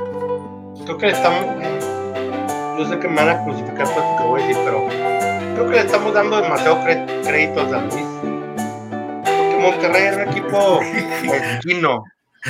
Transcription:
Already playing: G2
0.05 B4
0.12 D3 B4
0.21 B4
0.28 B4
0.44 B3
0.79 D3
1.12 C3 E4 G4 C5 E5 G5, shaker
1.47 G3 C4 E4 C5 E5 G5
1.62 E4 G4 C5 E5 G5
1.81 G2 E4 G4 C5 E5 G5, shaker
2.11 G3 C4 G4 E5
2.16 E4 C5 G5
2.28 D4 D5 G5
2.33 E4 C5
2.48 D3 A4 D5 F#5, shaker
2.83 A3 D4 F#4 A4 D5 F#5
3.00 D5 F#5
3.17 A2 A4 D5 F#5, shaker
3.51 A3 D4 F#4 A4 D5 F#5
3.68 D5 F#5
3.78 D5 B5
3.84 E3 E4 G4 B4 E5 G5 B5, shaker
3.90 A5
4.18 B3 E4 G4 B4 E5 G5
4.35 E4 G4 B4 G5
4.52 B2 E4 G4 B4 E5 G5, shaker
4.86 E3 B3 E4 G4 B4 E5 F5 G5
5.04 E4 B4 G5
5.20 G2 F4 G4 B4 D5 F5, shaker
5.38 F4 E5
5.55 B3 F4 G4 B4 D5 F5
5.72 F4 G4 B4 F5
5.88 D3 F4 G4 B4 D5 F5, shaker
6.22 B3 F4 G4 B4 D5 F5
6.40 F4 B4 F5
6.56 C3 E4 G4 C5 E5 G5, shaker
6.89 C4 E4 G4 C5 E5 G5
7.07 E4 G4 C5 E5 G5
7.23 G2 E4 G4 C5 E5 G5, shaker
7.56 C4 E4 G4 C5 E5 G5
7.75 D4 E4 C5 D5 G5
7.89 D3 A4 D5 F#5, shaker
8.22 A3 D4 F#4 A4 D5
8.26 F#5
8.41 D5 F#5
8.56 A2 A4 D5 F#5, shaker
8.91 A3 D4 F#4 A4 D5 F#5
9.08 D5 F#5
9.23 E3 E4 G4 B4 E5 G5, shaker
9.57 B3 E4 G4 E5 G5
9.61 B4
9.68 B4 G5
9.74 E4 B4 E5 G5
9.79 E4
9.90 B2 E4 G4 B4 E5 G5, shaker
10.25 B3 D4 E4 G4 B4 D5 E5 G5
10.42 E4 B4 G5
10.59 E3 E4 G4 B4 E5 G5, shaker
10.93 B3 E4 G4 B4 E5 G5
11.10 E4 B4 G5
11.27 B2 E4 G4 B4 E5 G5, shaker

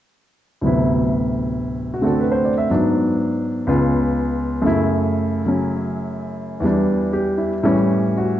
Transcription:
0.61 D2 A2 F#3 B3
0.66 C3 E4
1.94 F#4
2.01 D3 A3 C4 D4 F#4
2.07 A4
2.20 B4
2.32 C5
2.45 D5
2.58 E5
2.70 G#2 F#3 B3 D4
3.67 C#2 C#3 B3 F4
4.62 F#2 C#3 A3
4.67 E4
5.44 C#3 F#3 C#4
6.60 E2 E3 G3
6.65 D4
7.13 G4
7.38 E4
7.63 A2 E3 G3 C#4
8.17 F#4

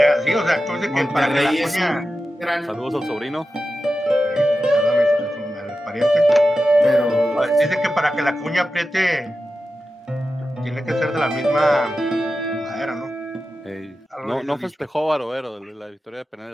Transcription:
Already playing: A2 A4
0.00 C5
0.28 E4 A4
0.56 A4
1.10 D3 D4
1.60 F5
1.91 D4
2.73 A2 F5
3.01 G5
3.54 D4 G5
3.84 D5
4.06 A4
4.10 C5
4.36 D3 D5
4.63 D5
4.87 A4
5.19 D4
5.69 F5
6.00 A2 D5
6.29 A4
6.56 D5
6.80 D4 D5
7.10 A4
7.31 D4
7.38 D5
7.63 D3 A4
8.13 D4
8.45 D4
8.96 F5
9.26 A2
10.07 C3
10.56 B2
10.88 A2 E4 A4 C5 E5
11.17 G5
11.31 E5
11.44 D5
11.58 C5
11.71 E4 A4
11.86 G4
11.97 E4
12.11 E4
12.52 A2
13.35 E4

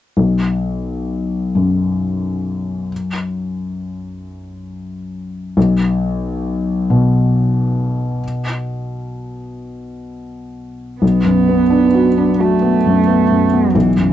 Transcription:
0.17 B1
1.55 F#2
5.57 B1
6.90 B2
11.01 B1 B3
11.24 F#2
11.49 B3
11.70 D4
11.95 F#4
12.18 D4
12.40 A3 F#4
12.62 B3
12.86 F#2
13.07 B3
13.31 F#2
13.53 B3
13.74 B1 E3
13.97 F#2

